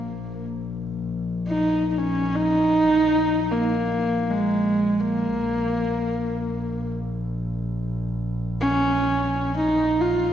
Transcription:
Already playing: double bass A#1, horsehead fiddle A#3
1.48 horsehead fiddle D#4
1.90 horsehead fiddle D#4
1.98 horsehead fiddle C#4
2.35 horsehead fiddle D#4
3.52 horsehead fiddle A#3
4.31 horsehead fiddle G#3
5.00 horsehead fiddle A#3
5.36 double bass A#1
8.61 horsehead fiddle C#4
9.57 horsehead fiddle D#4
10.01 horsehead fiddle F4

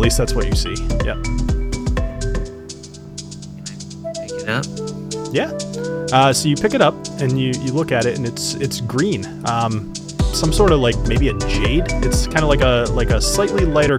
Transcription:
Already playing: analog synth bass D1
0.03 marimba E5, kick, cross-stick, shaker
0.17 mid tom, high conga
0.28 analog synth bass E1, marimba G4, shaker
0.41 cross-stick, shaker
0.52 analog synth bass E1, kick, shaker
0.66 marimba E4, high conga
0.76 shaker
0.90 marimba D5, high conga, low conga, shaker
1.00 kick, cross-stick, shaker
1.14 marimba E4
1.24 marimba B3, mid tom, high conga, shaker
1.38 high conga, shaker
1.49 marimba G4, kick, shaker
1.72 marimba B3, high conga, low conga, shaker
1.86 kick, shaker
1.97 analog synth bass E1, marimba E5, kick, cross-stick, low conga, shaker
2.10 high conga
2.21 marimba G4, mid tom, shaker
2.35 cross-stick, low conga, shaker
2.45 analog synth pad D3 G3 E4, shaker
2.70 shaker
2.83 shaker
2.94 shaker
3.18 shaker
3.32 shaker
3.42 shaker
3.66 shaker
3.80 shaker
3.91 shaker
4.04 bansuri E5
4.15 bansuri E5, shaker
4.28 bansuri B4, shaker
4.39 shaker
4.63 shaker
4.77 bansuri A4, shaker
4.87 shaker
5.11 bansuri A4, shaker
5.25 shaker
5.36 shaker
5.49 bansuri D5
5.60 shaker
5.73 bansuri B4, shaker
5.84 shaker
6.08 shaker
6.22 shaker
6.32 shaker
6.57 shaker
6.70 shaker
6.81 shaker
7.05 shaker
7.19 shaker
7.29 shaker
7.53 shaker
7.67 shaker
7.77 shaker
8.02 shaker
8.15 shaker
8.26 shaker
8.50 shaker
8.64 shaker
8.74 shaker
8.98 shaker
9.12 shaker
9.23 shaker
9.47 shaker
9.61 shaker
9.71 shaker
9.95 shaker
10.09 shaker
10.19 analog synth bass E1, analog synth pad D3 G3 E4, synth keys D4 F#4 G4 B4, kick, crash, shaker
10.33 marimba E4
10.44 shaker
10.57 high conga, shaker
10.68 marimba D5, kick, cross-stick, shaker
10.82 marimba B4
10.92 mid tom, high conga, low conga, shaker
11.05 marimba G4, low conga, shaker
11.16 analog synth bass E1, kick, high conga, low conga, shaker
11.30 marimba D4, mid tom
11.40 analog synth bass D1, synth keys D4 F#4 G4 B4, high conga, shaker
11.54 low conga, shaker
11.65 marimba D5, kick, cross-stick, shaker
11.78 marimba G4, bansuri E5, mid tom
11.89 analog synth bass E1, marimba B3, bansuri E5, high conga, shaker
12.02 bansuri B4, cross-stick, shaker
12.13 analog synth bass E1, synth keys D4 F#4 G4 B4, kick, shaker
12.27 marimba E4
12.37 shaker
12.51 bansuri A4, high conga, shaker
12.61 marimba D5, kick, cross-stick, shaker
12.75 marimba B4
12.85 bansuri A4, mid tom, high conga, low conga, shaker
12.99 marimba G4, shaker
13.10 kick, high conga, shaker
13.23 marimba D4, bansuri D5
13.34 synth keys D4 F#4 G4 B4, high conga, shaker
13.48 bansuri B4, shaker
13.58 analog synth bass E1, marimba D5, kick, cross-stick, shaker
13.72 marimba G4
13.82 marimba B3, mid tom, low conga, shaker

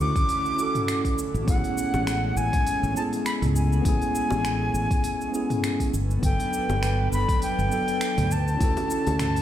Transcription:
Already playing: analog synth pad D3 A3 C#4 E4 F#4, tine electric piano C#4 E4 F#4 A4
0.00 fingered electric bass D2, flute D6
0.16 kick, open hi-hat, shaker
0.29 open hi-hat, shaker
0.46 shaker
0.55 tine electric piano C#4 E4, shaker
0.60 tine electric piano F#4 A4
0.75 mid tom, open hi-hat, shaker
0.88 finger snap, open hi-hat, shaker
1.05 kick, open hi-hat, shaker
1.18 shaker
1.34 fingered electric bass A1, shaker
1.44 fingered electric bass A1, analog synth pad G#3, tine electric piano B3 C#4, kick, open hi-hat, shaker
1.49 tine electric piano E4 G#4, flute F#5
1.64 open hi-hat, shaker
1.78 shaker
1.94 fingered electric bass A1, high bongo, shaker
2.07 finger snap, open hi-hat, shaker
2.37 fingered electric bass A1, flute G#5, shaker
2.53 kick, open hi-hat, shaker
2.67 open hi-hat, shaker
2.83 fingered electric bass A1, shaker
2.93 tine electric piano B3 C#4
2.97 tine electric piano E4 G#4, flute A5, shaker
3.13 open hi-hat, shaker
3.26 flute B5, finger snap, open hi-hat, shaker
3.42 fingered electric bass C#2, mid tom, open hi-hat, shaker
3.56 flute G#5, shaker
3.73 shaker
3.81 fingered electric bass A1, tine electric piano B3 C#4, kick, open hi-hat
3.86 tine electric piano E4 G#4, shaker
4.02 open hi-hat, shaker
4.15 shaker
4.30 fingered electric bass A1, high bongo, shaker
4.45 finger snap, open hi-hat, shaker
4.74 fingered electric bass A1, shaker
4.91 kick, open hi-hat, shaker
5.04 open hi-hat, shaker
5.21 shaker
5.32 tine electric piano B3 C#4 E4 G#4, shaker
5.50 mid tom, open hi-hat, shaker
5.64 finger snap, open hi-hat, shaker
5.80 kick, open hi-hat, shaker
5.93 fingered electric bass G1, analog synth pad F#3 D4 A4 B4, shaker
6.11 shaker
6.19 fingered electric bass G1, tine electric piano B3 D4, kick
6.23 tine electric piano F#3 A4, flute G5, open hi-hat, shaker
6.40 open hi-hat, shaker
6.53 shaker
6.69 fingered electric bass G1, high bongo, shaker
6.83 finger snap, open hi-hat, shaker
7.12 fingered electric bass G1, flute B5, shaker
7.29 kick, open hi-hat, shaker
7.42 flute G5, open hi-hat, shaker
7.59 fingered electric bass G1, shaker
7.69 tine electric piano F#3 B3 D4 A4, shaker
7.88 open hi-hat, shaker
8.01 finger snap, open hi-hat, shaker
8.18 fingered electric bass D2, mid tom, open hi-hat, shaker
8.31 analog synth pad D3 A3 C#4 E4, flute A5, shaker
8.48 shaker
8.57 fingered electric bass D2, tine electric piano C#4 E4, kick, open hi-hat
8.61 tine electric piano F#4 A4, shaker
8.77 open hi-hat, high bongo, shaker
8.90 shaker
9.07 fingered electric bass D2, open hi-hat, high bongo, shaker
9.19 finger snap, mid tom, open hi-hat, shaker
9.36 open hi-hat, shaker

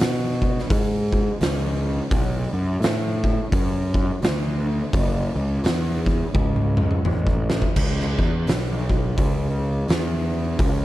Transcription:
0.00 picked electric bass B2, snare
0.42 kick
0.59 snare
0.70 picked electric bass G#2, kick, open hi-hat
1.12 kick
1.41 picked electric bass C#2, snare, open hi-hat
2.11 picked electric bass B1, kick, open hi-hat
2.53 picked electric bass F#2
2.81 picked electric bass A2, snare, open hi-hat
3.24 kick
3.52 picked electric bass F#2, kick, open hi-hat
3.94 kick
4.22 picked electric bass D2, snare, open hi-hat
4.93 picked electric bass F#1, kick, open hi-hat
5.36 picked electric bass C#2
5.64 picked electric bass E2, snare, open hi-hat
6.06 kick
6.34 picked electric bass C#2, kick, high tom
6.56 high tom
6.77 mid tom
6.91 mid tom
7.04 picked electric bass A1, mid tom
7.27 kick
7.50 snare
7.62 kick
7.76 picked electric bass C#2, kick, crash
8.00 snare
8.18 picked electric bass E2, kick
8.47 picked electric bass B1, snare, open hi-hat
8.89 kick
9.18 picked electric bass C#2, kick, open hi-hat
9.88 picked electric bass E2, snare, open hi-hat
10.59 picked electric bass C#2, kick, open hi-hat

